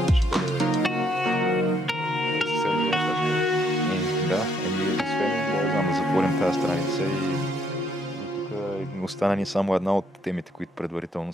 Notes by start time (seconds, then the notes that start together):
Already playing: C#3 F4 C5
0.08 kick, closed hi-hat
0.22 closed hi-hat
0.34 snare, clap, closed hi-hat
0.48 closed hi-hat
0.60 D#3 F#3 A#3 D#4 F#4 A#4, closed hi-hat
0.74 closed hi-hat
0.86 F#4
1.11 D#4 A#4
1.25 F#3 A#3 D#4 A#4
1.89 A#4
2.41 A#4
2.93 F#4
5.00 C#3 C#4 F4 C5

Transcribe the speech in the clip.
ще бъде нали, съвсем други неща ще кажат. Е, да, еми, освен да я знам, да затворим тази страница и, и тук остана ни само една от темите, които предварително